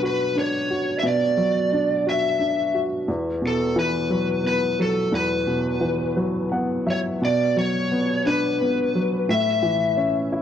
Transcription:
Already playing: upright piano B2 F#3 D4
0.02 upright piano F#4, lead electric guitar B4
0.35 upright piano D4, lead electric guitar C#5
0.70 upright piano F#4
0.99 upright piano B2, lead electric guitar E5
1.07 lead electric guitar D5
1.37 upright piano F#3
1.73 upright piano D4
2.06 upright piano F#4, lead electric guitar E5
2.40 upright piano D4
2.74 upright piano F#4
3.08 upright piano E2
3.42 upright piano B2
3.47 lead electric guitar A4
3.76 upright piano E3, lead electric guitar B4
4.10 upright piano F#3
4.44 upright piano B3, lead electric guitar B4
4.79 upright piano F#3, lead electric guitar A4
5.12 upright piano E2, lead electric guitar B4
5.47 upright piano B2
5.81 upright piano E3
6.17 upright piano F#3
6.52 upright piano B3 F#5
6.87 upright piano F#3 E5, lead electric guitar C#5
7.22 upright piano B2, lead electric guitar D5
7.56 upright piano F#3, lead electric guitar C#5
7.92 upright piano B3
8.26 upright piano D4, lead electric guitar B4
8.61 upright piano B3
8.95 upright piano F#3
9.29 upright piano A2, lead electric guitar E5
9.63 upright piano E3
9.97 upright piano C#4
10.32 upright piano E4

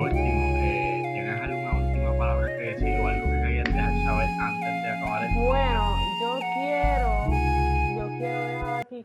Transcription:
Already playing: tine electric piano F4 F#4 G#4 C#5 D#5 F5
0.06 tine electric piano C3 D#4
0.12 fingered electric bass C#2, tine electric piano F4, flute G#5
0.16 tine electric piano G4
0.23 tine electric piano G#4
0.83 muted fingered electric bass stroke
1.04 flute F5
1.46 flute F5, muted fingered electric bass stroke
1.72 fingered electric bass C2
1.94 flute C#5
2.47 flute D#5
2.58 flute C#5
2.67 flute C5
2.73 flute C#5
2.78 fingered electric bass G1, tine electric piano B3 D4 F#4, flute F#5
2.83 tine electric piano A4
3.25 fingered electric bass C#2
3.64 tine electric piano A#3 C#4
3.70 fingered electric bass F#1, tine electric piano F3, flute G#5
3.74 tine electric piano G#4
4.41 muted fingered electric bass stroke
4.62 flute F5
5.05 flute G#5, muted fingered electric bass stroke
5.31 fingered electric bass F1
5.51 flute A#5
6.41 flute F#5
6.83 fingered electric bass G#1
7.22 tine electric piano C3 D#4
7.28 fingered electric bass C#2, tine electric piano F4, flute G#5
7.32 tine electric piano G#4
7.99 muted fingered electric bass stroke
8.21 flute F5
8.62 flute F5, muted fingered electric bass stroke

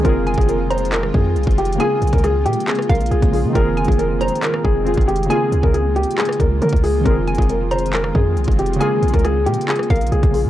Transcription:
Already playing: ambient pad G#3 F4
0.00 synth keys D#3 C4
0.05 808-style bass F1, ambient pad D#3 C4, synth keys F4, felt piano A#4, kick, closed hi-hat
0.09 synth keys G#4
0.27 synth pluck G#5, closed hi-hat
0.34 808-style bass F1, felt piano G#4, kick, closed hi-hat
0.41 closed hi-hat
0.49 felt piano A#4, closed hi-hat
0.70 felt piano C5, synth pluck A#5, closed hi-hat
0.78 closed hi-hat
0.85 closed hi-hat
0.92 felt piano A#4, clap, closed hi-hat
1.03 cross-stick
1.14 808-style bass F2, felt piano G#4, kick
1.36 808-style bass C2, closed hi-hat
1.43 808-style bass F1, kick, closed hi-hat
1.51 closed hi-hat
1.58 felt piano G4, closed hi-hat
1.65 closed hi-hat
1.73 synth keys C#3, closed hi-hat
1.78 ambient pad C#3 G#3 A#3, synth keys A#3 F4, felt piano G#4, synth pluck G#5, closed hi-hat
1.84 synth keys G#4
2.02 808-style bass A#1, closed hi-hat
2.07 closed hi-hat
2.13 808-style bass C#2, felt piano A#4, kick, closed hi-hat
2.18 closed hi-hat
2.24 felt piano G#4, cross-stick, closed hi-hat
2.46 808-style bass A#2, felt piano G4, closed hi-hat
2.53 closed hi-hat
2.60 closed hi-hat
2.67 felt piano G#4, clap, closed hi-hat
2.75 cross-stick, closed hi-hat
2.82 closed hi-hat
2.89 808-style bass A#1, felt piano A#4, synth pluck F5, kick, closed hi-hat
2.95 closed hi-hat
3.01 closed hi-hat
3.06 closed hi-hat
3.11 808-style bass A#1, felt piano G#4, closed hi-hat
3.22 808-style bass A#1, kick, closed hi-hat
3.30 synth keys C#3 A#3 F4, open hi-hat
3.34 synth keys G#4
3.44 808-style bass C#3
3.50 synth keys D#3 C4
3.55 808-style bass F1, ambient pad D#3 C4, synth keys F4 G#4, felt piano A#4, kick, closed hi-hat
3.77 synth pluck G#5, closed hi-hat
3.85 808-style bass F1, felt piano G#4, kick, closed hi-hat
3.92 closed hi-hat
3.99 felt piano A#4, closed hi-hat
4.21 felt piano C5, synth pluck A#5, closed hi-hat
4.28 closed hi-hat
4.36 closed hi-hat
4.43 felt piano A#4, clap, closed hi-hat
4.54 cross-stick
4.64 808-style bass F1, felt piano G#4, kick
4.83 synth keys D#3 C4 F4, closed hi-hat
4.88 synth keys G#4
4.94 808-style bass F1, kick, closed hi-hat
5.01 closed hi-hat
5.08 felt piano G4, closed hi-hat
5.16 closed hi-hat
5.23 synth keys C#3, closed hi-hat
5.29 ambient pad C#3 G#3 A#3 F4, synth keys A#3 F4, felt piano G#4, synth pluck G#5, closed hi-hat
5.35 synth keys G#4
5.52 808-style bass C#2, closed hi-hat
5.63 808-style bass C#2, felt piano A#4, kick
5.74 felt piano G#4, closed hi-hat
5.96 felt piano G4, closed hi-hat
6.03 closed hi-hat
6.11 closed hi-hat
6.18 felt piano G#4, clap, closed hi-hat
6.25 cross-stick, closed hi-hat
6.33 closed hi-hat
6.39 808-style bass C#2, felt piano A#4, kick, closed hi-hat
6.62 808-style bass C#3, felt piano A#4, closed hi-hat
6.69 808-style bass C#2, kick, closed hi-hat
6.76 closed hi-hat
6.84 felt piano G#4, open hi-hat
7.01 synth keys D#3 C4
7.05 808-style bass F1, ambient pad D#3 G#3 C4, synth keys F4, felt piano A#4, kick, closed hi-hat
7.10 synth keys G#4
7.27 synth pluck G#5, closed hi-hat
7.35 808-style bass F1, kick, closed hi-hat
7.39 felt piano G#4, closed hi-hat
7.49 felt piano A#4, closed hi-hat
7.71 felt piano C5, synth pluck A#5, closed hi-hat
7.79 closed hi-hat
7.86 closed hi-hat
7.93 felt piano A#4, clap, closed hi-hat
8.04 cross-stick
8.15 808-style bass F2, felt piano G#4, kick
8.37 808-style bass C2, closed hi-hat
8.44 808-style bass F1, kick, closed hi-hat
8.51 closed hi-hat
8.59 felt piano G4, closed hi-hat
8.66 closed hi-hat
8.73 synth keys C#3, closed hi-hat
8.79 ambient pad C#3 A#3, synth keys A#3 F4, felt piano G#4, synth pluck G#5, closed hi-hat
8.85 synth keys G#4
9.03 808-style bass A#1, closed hi-hat
9.08 closed hi-hat
9.14 808-style bass C#2, felt piano A#4, kick, closed hi-hat
9.19 closed hi-hat
9.24 felt piano G#4, cross-stick, closed hi-hat
9.46 808-style bass A#2, felt piano G4, closed hi-hat
9.54 closed hi-hat
9.61 closed hi-hat
9.68 felt piano G#4, clap, closed hi-hat
9.76 cross-stick, closed hi-hat
9.83 closed hi-hat
9.90 808-style bass A#1, felt piano A#4, synth pluck F5, kick, closed hi-hat
9.96 closed hi-hat
10.01 closed hi-hat
10.07 closed hi-hat
10.12 808-style bass A#1, felt piano G#4, closed hi-hat
10.23 808-style bass A#1, kick, closed hi-hat
10.30 synth keys C#3 A#3 F4, open hi-hat
10.35 synth keys G#4
10.45 808-style bass C#3

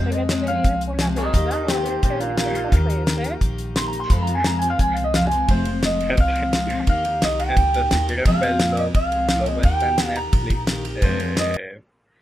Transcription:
Already playing: steel-string acoustic guitar F2 C3 F3 G#3 C4 G#4, upright bass F2, clean electric guitar C5
0.12 steel-string acoustic guitar F3 G#3 C4 G#4, clean electric guitar D#5, closed hi-hat
0.29 steel-string acoustic guitar F2 C3 F3 G#3 C4 G#4, snare, closed hi-hat
0.47 steel-string acoustic guitar F3 G#3 C4 G#4, clean electric guitar F5, closed hi-hat
0.63 upright bass C2, steel-string acoustic guitar F3 G#3 C4 G#4, kick, closed hi-hat
0.81 closed hi-hat
0.98 steel-string acoustic guitar F2 C3 F3 G#3 C4 G#4, snare, closed hi-hat
1.16 steel-string acoustic guitar F3 G#3 C4 G#4, clean electric guitar A#4 D#5, closed hi-hat
1.33 upright bass D#2, steel-string acoustic guitar D#3 A#3 D#4 G4, clean electric guitar A#4 D#5, kick, closed hi-hat
1.50 steel-string acoustic guitar A#3 D#4 G4, clean electric guitar A#4 D#5, closed hi-hat
1.68 steel-string acoustic guitar D#3 A#3 D#4 G4, clean electric guitar G4 C5, snare, closed hi-hat
1.85 steel-string acoustic guitar A#3 D#4 G4, clean electric guitar G4 C5, closed hi-hat
2.02 upright bass A#1, steel-string acoustic guitar D#3 A#3 D#4 G4, clean electric guitar G4 C5, kick, closed hi-hat
2.20 clean electric guitar F4 A#4, closed hi-hat
2.37 steel-string acoustic guitar D#3 A#3 D#4 G4, clean electric guitar F4 A#4, snare, closed hi-hat
2.55 steel-string acoustic guitar A#3 D#4 G4, clean electric guitar F4 A#4, closed hi-hat
2.72 upright bass D#2, steel-string acoustic guitar D#3 A#3 D#4 G4, clean electric guitar A#4, kick, closed hi-hat
2.89 steel-string acoustic guitar A#3 D#4 G4, closed hi-hat
3.06 steel-string acoustic guitar D#3 A#3 D#4 G4, snare, closed hi-hat
3.24 steel-string acoustic guitar A#3 D#4 G4, closed hi-hat
3.41 upright bass A#1, steel-string acoustic guitar D#3 A#3 D#4 G4, kick, closed hi-hat
3.58 closed hi-hat
3.76 steel-string acoustic guitar D#3 A#3 D#4 G4, clean electric guitar C6, snare, closed hi-hat
3.88 clean electric guitar A#5
3.93 steel-string acoustic guitar A#3 D#4 G4, closed hi-hat
4.00 clean electric guitar C6
4.10 steel-string acoustic guitar F2 C3 F3 G#3 C4 F4, upright bass F2, clean electric guitar B5, kick, closed hi-hat
4.23 clean electric guitar A#5
4.27 steel-string acoustic guitar F3 G#3 C4 F4, closed hi-hat
4.35 clean electric guitar G#5
4.44 steel-string acoustic guitar F2 C3 F3 G#3 C4 F4, clean electric guitar A#5, snare, closed hi-hat
4.59 steel-string acoustic guitar G#3 C4 F4, clean electric guitar G#5, closed hi-hat
4.64 steel-string acoustic guitar F3
4.70 clean electric guitar F5
4.79 upright bass C2, steel-string acoustic guitar F3 G#3 C4 F4, clean electric guitar G#5, kick, closed hi-hat
4.93 clean electric guitar F5, closed hi-hat
5.04 clean electric guitar D#5
5.14 steel-string acoustic guitar F2 C3 F3 G#3 C4 F4, clean electric guitar F5, snare, closed hi-hat
5.27 clean electric guitar G#5
5.31 steel-string acoustic guitar F3 G#3 C4 F4, closed hi-hat
5.48 upright bass F1, steel-string acoustic guitar F2 C3 F3 G#3 C4 F4, clean electric guitar C5, kick, ride
5.65 steel-string acoustic guitar F3 G#3 C4 F4, ride
5.83 steel-string acoustic guitar F3 G#3 C4 F4, clean electric guitar D#5, snare, ride
6.00 ride
6.17 upright bass C2, clean electric guitar F5, kick, ride
6.36 steel-string acoustic guitar F3 G#3 C4 F4, ride
6.52 steel-string acoustic guitar F3 G#3 C4 F4, snare, ride
6.69 steel-string acoustic guitar F3 G#3 C4 F4, ride
6.86 upright bass D#2, steel-string acoustic guitar D#3 A#3 D#4 G4, clean electric guitar F5, kick, ride
7.04 steel-string acoustic guitar A#3 D#4 G4, ride
7.21 upright bass C2, steel-string acoustic guitar D#3 A#3 D#4 G4, clean electric guitar D#5, snare, ride
7.40 clean electric guitar G5, ride
7.57 upright bass C#2, kick, ride
7.74 steel-string acoustic guitar A#3 D#4 G4, ride
7.91 upright bass D#2, steel-string acoustic guitar D#3 A#3 D#4 G4, snare, ride
8.08 steel-string acoustic guitar A#3 D#4 G4, ride
8.25 upright bass F2, steel-string acoustic guitar F2 C3 F3 G#3 C4 G#4, clean electric guitar F5, kick, ride
8.43 steel-string acoustic guitar F3 G#3 C4 G#4, ride
8.60 steel-string acoustic guitar F3 G#3 C4 G#4, snare, ride
8.77 clean electric guitar D#5, ride
8.95 upright bass C2, clean electric guitar F5, kick, ride
9.12 steel-string acoustic guitar F3 G#3 C4 G#4, ride
9.29 steel-string acoustic guitar F3 G#3 C4 G#4, snare, ride
9.46 steel-string acoustic guitar F3 G#3 C4 G#4, clean electric guitar D#5, ride
9.63 upright bass D#2, steel-string acoustic guitar D#3 A#3 D#4 G4, clean electric guitar G5, kick, ride
9.80 steel-string acoustic guitar A#3 D#4 G4, ride
9.98 steel-string acoustic guitar D#3 A#3 D#4 G4, snare, ride
10.16 clean electric guitar A#5, ride
10.33 upright bass A#1, kick, ride
10.49 steel-string acoustic guitar A#3 D#4 G4, kick, ride
10.67 steel-string acoustic guitar D#3 A#3 D#4 G4, snare, ride
10.84 steel-string acoustic guitar A#3 D#4 G4, ride
11.01 steel-string acoustic guitar F2 C3 F3 G#3 C4 G#4, upright bass F2, clean electric guitar C5, kick, ride
11.19 steel-string acoustic guitar F3 G#3 C4 G#4, ride
11.36 steel-string acoustic guitar F3 G#3 C4 G#4, clean electric guitar D#5, snare, ride

